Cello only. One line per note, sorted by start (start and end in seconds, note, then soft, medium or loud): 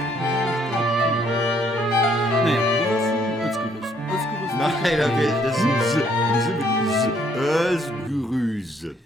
0.00 0.15 D3 medium
0.18 0.73 C3 medium
0.72 1.76 A#2 medium
1.77 2.81 A#2 medium
2.84 3.72 A2 medium
3.95 4.42 D3 medium
4.48 4.95 D3 medium
5.01 5.47 A#2 medium
5.53 6.00 A#2 medium
6.07 6.54 A#2 medium
6.60 7.09 A2 medium
7.15 7.64 D3 medium
7.71 8.07 D3 soft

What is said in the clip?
sehr die waren nicht da, die können da nicht. Naja, wo warst du? Özgürüz. Özgürüz. Nein, wirklich das, kann ich wird, nicht. das ist ein S. Ein S wie S.